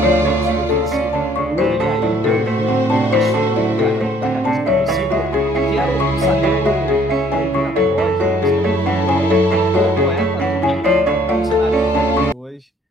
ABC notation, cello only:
X:1
M:7/8
L:1/8
Q:1/4=136
K:F#m
V:1 name="Cello" clef=bass
=F, D, A, C, C D, C, | E, D, F, =C, A, D, C, | E, D, F, =C, A, D, C, | F, E, G, C, C E, C, |
F, E, G, C, C E, C, | F, E, G, C, A, E, C, | F, E, G, C, A, E, C, | =F, D, A, z C D, C, |]